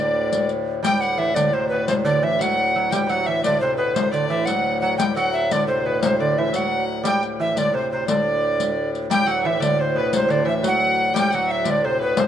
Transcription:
0.00 0.80 D2 medium
0.00 0.81 A2 medium
0.00 0.45 D3 medium
0.00 0.49 D5 medium
0.33 riq medium
0.49 riq soft
0.82 4.97 D2 medium
0.82 4.98 A2 medium
0.82 1.19 G3 medium
0.82 1.00 G5 medium
0.82 1.02 G5 loud
0.82 riq medium
1.01 1.20 F#5 loud
1.01 1.38 F#5 medium
1.01 riq soft
1.18 1.35 E3 medium
1.18 1.36 E5 loud
1.35 1.53 D3 medium
1.35 1.55 D5 loud
1.35 1.56 D5 medium
1.35 riq medium
1.53 1.71 C3 medium
1.53 1.68 C5 medium
1.53 1.71 C5 medium
1.69 1.87 B2 medium
1.69 1.86 B4 medium
1.69 1.92 B4 medium
1.88 2.04 C3 medium
1.88 1.94 C5 loud
1.88 2.06 C5 medium
1.88 riq medium
2.05 2.22 D3 medium
2.05 2.25 D5 loud
2.05 2.22 D5 medium
2.05 riq soft
2.22 2.40 E3 medium
2.22 2.43 E5 loud
2.22 2.41 E5 medium
2.40 2.75 F#3 medium
2.40 2.90 F#5 medium
2.40 2.94 F#5 loud
2.40 riq medium
2.76 2.91 F#3 medium
2.90 3.05 G3 medium
2.90 2.98 G5 medium
2.90 3.11 G5 loud
2.90 riq medium
3.06 3.27 F#3 loud
3.06 3.09 G3 medium
3.06 3.28 F#5 medium
3.06 riq soft
3.26 3.45 E3 medium
3.26 3.44 E5 loud
3.26 3.45 E5 medium
3.44 3.62 D3 medium
3.44 3.63 D5 medium
3.44 3.60 D5 loud
3.44 riq medium
3.60 3.79 C3 medium
3.60 3.77 C5 medium
3.60 3.76 C5 medium
3.77 3.96 B2 medium
3.77 3.94 B4 medium
3.77 3.96 B4 medium
3.95 4.12 C3 medium
3.95 4.12 C5 loud
3.95 4.13 C5 medium
3.95 riq medium
4.11 4.30 D3 medium
4.11 4.47 D5 medium
4.11 4.28 D5 medium
4.11 riq soft
4.29 4.48 E3 medium
4.29 4.47 E5 medium
4.46 4.81 F#3 medium
4.46 4.80 F#5 loud
4.46 4.81 F#5 medium
4.46 riq medium
4.81 4.98 F#3 medium
4.81 4.97 F#5 medium
4.81 4.98 F#5 medium
4.98 9.09 D2 medium
4.98 9.08 A2 medium
4.98 5.16 G3 medium
4.98 5.04 G5 loud
4.98 5.15 G5 medium
4.98 riq medium
5.16 5.52 F#3 medium
5.16 5.32 F#5 medium
5.16 5.48 F#5 medium
5.16 riq soft
5.33 5.54 E5 medium
5.51 5.68 D3 medium
5.51 5.67 D5 medium
5.51 5.66 D5 loud
5.51 riq medium
5.67 5.86 C3 medium
5.67 5.87 C5 medium
5.67 5.86 C5 medium
5.85 6.03 B2 medium
5.85 6.04 B4 medium
5.85 6.03 B4 medium
6.03 6.20 C3 medium
6.03 6.21 C5 medium
6.03 6.19 C5 medium
6.03 riq medium
6.20 6.38 D3 medium
6.20 6.37 D5 medium
6.20 6.40 D5 medium
6.38 6.48 E3 medium
6.38 6.57 E5 medium
6.48 6.52 G3 medium
6.53 7.03 F#3 medium
6.53 6.84 F#5 loud
6.53 7.04 F#5 medium
6.53 riq medium
7.04 7.20 G3 medium
7.04 7.21 G5 medium
7.04 7.23 G5 loud
7.04 riq medium
7.23 riq soft
7.40 7.56 E3 medium
7.40 7.60 E5 medium
7.40 7.56 E5 medium
7.56 7.73 D3 medium
7.56 7.76 D5 loud
7.56 7.74 D5 medium
7.56 riq medium
7.74 7.91 C3 medium
7.74 7.91 C5 medium
7.74 7.90 C5 medium
7.92 8.08 C3 medium
7.92 8.09 C5 medium
7.92 8.07 C5 medium
8.08 8.90 D3 medium
8.08 8.93 D5 medium
8.08 8.89 D5 medium
8.08 riq medium
8.60 riq soft
8.95 riq soft
9.10 12.28 D2 medium
9.10 12.28 A2 medium
9.10 9.26 G3 medium
9.10 9.28 G5 medium
9.10 9.32 G5 loud
9.10 riq medium
9.26 9.45 F#3 loud
9.26 9.42 F#5 loud
9.26 riq soft
9.31 9.48 F#5 loud
9.42 9.60 E3 medium
9.42 9.62 E5 medium
9.47 9.65 E5 loud
9.60 9.96 D3 medium
9.60 9.80 D5 medium
9.60 9.83 D5 loud
9.60 riq medium
9.79 9.95 C5 medium
9.79 10.00 C5 medium
9.96 10.13 B2 medium
9.96 10.12 B4 medium
9.96 10.14 B4 loud
10.13 10.28 C3 medium
10.13 10.46 C5 medium
10.13 10.32 C5 loud
10.13 riq medium
10.28 10.45 D3 medium
10.28 10.47 D5 loud
10.28 riq soft
10.45 10.64 E3 medium
10.45 10.66 E5 medium
10.45 10.54 E5 loud
10.63 11.11 F#3 medium
10.63 11.15 F#5 medium
10.63 riq medium
10.67 11.13 F#5 loud
11.14 11.32 G3 medium
11.14 11.32 G5 loud
11.14 riq medium
11.19 11.36 G5 loud
11.31 11.68 F#3 loud
11.31 11.47 F#5 medium
11.31 11.53 F#5 loud
11.31 riq soft
11.47 11.66 E5 medium
11.51 11.72 E5 loud
11.65 11.83 D3 medium
11.65 11.82 D5 medium
11.65 riq medium
11.70 11.87 D5 loud
11.84 12.01 C3 medium
11.84 12.01 C5 medium
11.99 12.18 B2 medium
11.99 12.19 B4 medium
11.99 12.21 B4 loud
12.17 12.28 C3 medium
12.17 12.28 C5 medium
12.17 12.28 C5 loud
12.17 riq medium

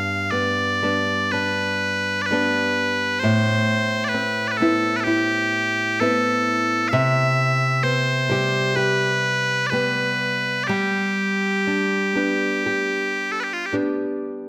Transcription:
0.00 3.21 G2 medium
0.00 0.32 B3 medium
0.00 0.83 D4 medium
0.00 0.31 F5 medium
0.31 0.83 B3 soft
0.31 1.32 D5 medium
0.82 2.28 G3 soft
0.82 2.31 B3 soft
0.82 1.32 D4 soft
1.32 2.29 D4 soft
1.32 2.22 B4 medium
2.22 2.26 D5 medium
2.26 3.19 B4 medium
2.31 3.31 G3 soft
2.31 4.14 B3 medium
2.31 3.32 D4 medium
3.19 4.05 C5 medium
3.23 6.92 A2 medium
4.05 4.09 D5 medium
4.09 4.48 B4 medium
4.14 4.61 C4 medium
4.48 4.57 B4 medium
4.48 4.51 D5 medium
4.57 6.00 B3 soft
4.57 4.96 A4 medium
4.61 6.01 C4 medium
4.61 5.07 E4 medium
4.96 5.00 B4 medium
5.00 6.00 G4 medium
5.00 5.04 A4 medium
5.07 6.02 E4 medium
6.00 7.83 B3 medium
6.00 7.83 C4 medium
6.00 8.31 E4 medium
6.00 6.88 A4 medium
6.88 7.83 E5 loud
6.88 6.91 F5 medium
6.93 10.69 C3 medium
7.83 9.72 B3 medium
7.83 8.75 C5 medium
8.29 9.71 G3 medium
8.29 8.76 G4 medium
8.75 9.73 G4 medium
8.75 9.67 B4 medium
9.67 10.64 B4 medium
9.67 9.70 D5 medium
9.72 10.69 G3 soft
9.72 11.67 B3 soft
9.72 12.17 G4 medium
10.64 13.32 G4 medium
10.64 10.67 D5 medium
10.69 14.48 G3 medium
11.67 12.16 D4 soft
12.15 13.72 B3 soft
12.15 13.73 D4 soft
12.15 12.66 G4 soft
12.66 13.73 G4 soft
13.32 13.40 A4 medium
13.40 13.53 G4 soft
13.40 13.44 B4 soft
13.53 13.66 F4 soft
13.66 13.74 G4 soft
13.72 14.48 B3 soft
13.72 14.48 D4 soft
13.72 14.48 G4 soft

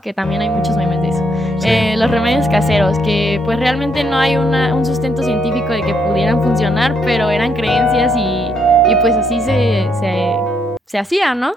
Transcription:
0.23 2.01 D#2 soft
0.54 2.05 F#3 soft
0.85 1.44 A#4 soft
1.14 2.92 C#5 soft
1.45 2.61 A#4 soft
1.74 3.60 C#4 soft
2.02 3.93 D#2 medium
2.31 3.96 G#3 soft
2.62 3.25 A#4 soft
2.93 5.50 C#5 soft
3.26 3.93 A#4 soft
3.61 5.50 C#4 soft
3.93 5.80 D#2 soft
3.93 7.01 A#4 medium
4.26 4.88 A#3 soft
4.56 5.21 F#4 soft
4.89 6.10 A#3 soft
5.21 6.41 F#4 soft
5.21 5.85 D#5 medium
5.51 7.35 C#4 soft
5.51 7.70 C#5 medium
5.82 7.70 D#2 medium
5.82 6.94 C5 medium
6.11 6.70 A#3 soft
6.43 7.01 F#4 soft
6.71 7.96 A#3 soft
6.96 7.08 C5 medium
7.02 8.24 F#4 soft
7.02 9.51 A#4 medium
7.36 7.71 C#4 soft
7.66 9.50 B1 medium
7.66 9.50 F#5 medium
7.97 9.51 A#3 soft
8.25 8.83 F#4 soft
8.55 9.16 D#4 soft
8.55 9.08 F5 medium
8.84 9.50 F#4 soft
8.84 10.77 D#5 medium
9.18 10.45 D#4 soft
9.31 9.46 C#5 medium
9.47 10.77 G#2 soft
9.47 10.77 C#5 medium
9.78 10.77 G#3 soft
10.12 10.77 F4 soft
10.12 10.77 B4 soft
10.46 10.77 D#4 soft

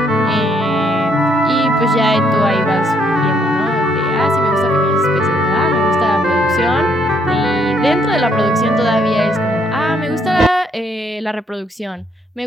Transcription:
0.00 1.46 A3 soft
0.00 0.11 B3 soft
0.00 0.10 F#4 soft
0.08 1.14 A2 soft
0.08 0.43 A3 soft
0.08 0.42 A4 medium
0.08 0.26 C#6 soft
0.26 0.61 E3 soft
0.26 0.32 B5 soft
0.43 1.14 C#4 soft
0.43 0.61 A5 soft
0.61 0.94 E3 soft
0.61 1.09 C#4 soft
0.61 2.10 E5 medium
0.61 1.12 C#6 soft
0.78 1.13 E4 soft
0.96 1.14 E3 soft
1.11 2.16 D3 soft
1.11 1.62 D4 medium
1.11 2.13 B5 soft
1.29 1.62 D4 soft
1.47 2.48 A3 soft
1.63 2.16 B3 soft
1.63 1.96 D4 soft
1.81 2.16 F#4 soft
1.98 2.16 D4 soft
2.14 3.18 A2 soft
2.14 2.66 A3 soft
2.14 2.47 C#5 medium
2.14 3.41 A5 soft
2.31 2.65 E3 soft
2.49 3.33 A3 soft
2.49 2.65 B4 medium
2.65 2.99 E3 soft
2.65 3.17 C#4 soft
2.65 3.01 A4 medium
2.83 3.18 E4 soft
3.00 3.18 E3 soft
3.00 3.17 G4 medium
3.16 4.20 D3 soft
3.16 3.69 D4 soft
3.16 3.69 F#4 medium
3.34 3.67 A3 soft
3.51 4.86 D4 soft
3.67 4.01 A3 soft
3.67 4.18 F#4 soft
3.67 4.18 A4 medium
3.67 3.84 A5 soft
3.83 4.20 A4 soft
3.83 3.89 D6 soft
4.01 4.20 A3 soft
4.01 4.07 C#6 soft
4.18 5.22 G2 soft
4.18 5.21 G4 medium
4.18 4.54 E5 medium
4.18 4.68 B5 soft
4.36 4.69 D3 soft
4.52 5.23 B3 soft
4.52 4.71 D5 medium
4.69 5.02 D3 soft
4.69 5.03 C#5 medium
4.69 5.20 E6 soft
4.87 5.88 D4 soft
5.03 5.22 D3 soft
5.03 5.19 B4 medium
5.20 6.25 F#2 soft
5.20 6.21 F#4 medium
5.20 5.74 A4 medium
5.20 5.72 D6 soft
5.38 5.71 F#3 soft
5.55 6.57 A3 soft
5.71 6.05 F#3 soft
5.71 6.24 D5 medium
5.71 6.23 A5 soft
5.90 6.25 D4 soft
6.06 6.25 F#3 soft
6.21 7.28 F2 soft
6.21 7.27 F4 soft
6.21 6.58 C5 medium
6.21 6.72 A5 soft
6.41 6.74 C3 soft
6.58 7.43 A3 soft
6.58 6.67 B4 medium
6.75 7.09 C3 soft
6.75 7.09 A4 medium
6.75 7.27 A5 soft
6.93 7.29 C4 soft
7.09 7.29 C3 soft
7.09 7.17 G4 medium
7.26 8.32 D3 soft
7.26 8.13 D4 soft
7.26 7.35 F#4 medium
7.26 7.77 F#5 soft
7.44 7.77 A3 soft
7.44 7.80 B4 medium
7.61 8.32 D4 soft
7.78 8.11 A3 soft
7.78 8.16 A4 soft
7.78 8.29 F#5 soft
7.95 8.31 F#4 soft
8.12 8.64 A3 soft
8.12 8.31 B4 medium
8.30 9.34 A2 soft
8.30 9.81 A3 soft
8.30 8.67 C#5 medium
8.30 8.82 E5 soft
8.47 8.81 E3 soft
8.65 9.70 A3 soft
8.65 8.83 D5 medium
8.82 9.16 E3 soft
8.82 9.21 C#5 soft
8.82 9.34 E5 soft
9.00 10.05 C#4 soft
9.17 9.36 E3 soft
9.17 9.38 B4 soft
9.35 10.41 A2 soft
9.35 10.24 A4 soft
9.35 10.23 E5 soft
9.53 9.87 E3 soft
9.71 10.47 A3 soft
9.87 10.23 E3 soft
9.87 9.96 C#4 soft
10.06 10.23 B3 soft
10.06 10.43 C#4 soft
10.24 10.43 E3 soft
10.24 10.41 A3 soft
10.41 10.47 A1 medium
10.41 10.47 A2 soft
10.41 10.47 E4 medium
10.41 10.47 C5 medium
10.41 10.47 E5 medium
10.41 10.47 A5 soft

